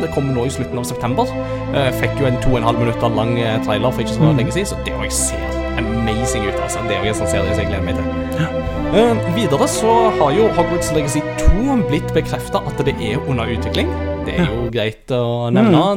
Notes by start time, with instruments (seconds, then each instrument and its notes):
Already playing: double bass section E2, cello section G4, violin section E5 E6
0.29 double bass section E2, viola section B3 G4
0.70 cello section B3, viola section B3 G4, violin section B4
1.06 double bass section A1, cello section C4, viola section C5 E5, violin section C5 A5
1.75 cello section E4, viola section C5 E5, violin section E5 A5
2.45 cello section D4, violin section D5
3.11 double bass section C2, cello section C4, viola section C5 E5, violin section C5 A5
3.79 cello section A3, violin section A4 A5, viola section C5 E5
4.82 cello section C4, violin section C5
5.17 cello section E4, viola section C5 E5, violin section E5 G5
5.84 cello section G4, viola section C5 E5, violin section G5
6.49 cello section F4, violin section F5
7.14 double bass section E2, cello section E4, viola section C5 E5, violin section E5 G5
7.79 cello section C4, viola section C5 E5, violin section C5 G5
8.77 cello section D4, violin section D5
9.09 double bass section A1, cello section E4, viola section C5 E5, violin section E5 A5
9.74 cello section F#4, violin section F#5
10.38 cello section E4, viola section C5 E5, violin section E5 A5
11.02 double bass section B1, cello section D#4, viola section B4, violin section D#5 F#5
11.64 cello section B3, violin section B4 F#5, viola section B4
12.63 cello section A3, violin section A4
12.93 double bass section E2, cello section B3, viola section G4 B4, violin section B4 G5
13.58 cello section D4, violin section D5
14.25 double bass section C2, cello section C4, viola section G4 E5, violin section C5 G5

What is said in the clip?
Det kommer nå i slutten av september. Eh, Fikk jo en to og en halv minutter lang eh, trailer for ikke så lenge siden, så det òg ser amazing ut, altså. Det er òg en sånn serie som jeg gleder meg til. Eh, videre så har jo Hogwarts Legacy 2 blitt bekrefta at det er under utvikling. Det er jo greit å nevne.